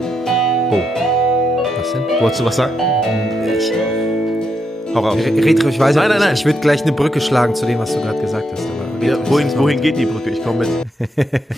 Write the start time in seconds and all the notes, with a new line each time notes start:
0.01 E3 G#3 B3 E4
0.26 E2 B2 E3 G#3 B3 E4 B4 F#5
0.71 E3 G#3 B3 E4 C#5 E5
0.95 E2 B2 E3 G#3 B3 E4 B4 F#5
1.58 C#5
1.64 E3 G#3 B3 E4 B4 D5
2.09 E3 G#3 B3 E4 C#5 E5
2.34 E2 B2 E3 G#3 B3 E4
2.78 E3 G#3 B3 E4 D5 F#5
3.02 A2 E3 A3 C#4 E4 C#5 E5
3.47 A3 C#4 E4 A4 C#5
3.71 A2 E3 A3 C#4 E4 A4 C#5
4.41 E3 A3 C#4 E4
4.86 A3 C#4 E4
5.10 A2 E3 A3 C#4 E4
5.55 A3 C#4 E4
5.79 D3 A3 D4 F#4
6.24 A3 D4 F#4
6.48 D3 A3 D4 F#4
7.17 D3 A3 D4 F#4
7.62 A3 D4 F#4
7.86 D3 A3 D4 F#4
8.32 A3 D4 F#4
8.56 E2 B2 E3 G#3 B3 E4
9.01 E3 G#3 B3 E4
9.25 E2 B2 E3 G#3 B3 E4
9.95 E3 G#3 B3 E4
10.39 E3 G#3 B3 E4
10.63 E2 B2 E3 G#3 B3 E4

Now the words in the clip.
Oh. Was denn? Wolltest du was sagen? Ich. Hau raus. Red ruhig weiter. Nein, nein, nein. Ich, ich würde gleich eine Brücke schlagen zu dem, was du gerade gesagt hast. Aber ja, wohin, wohin geht die Brücke? Ich komme mit.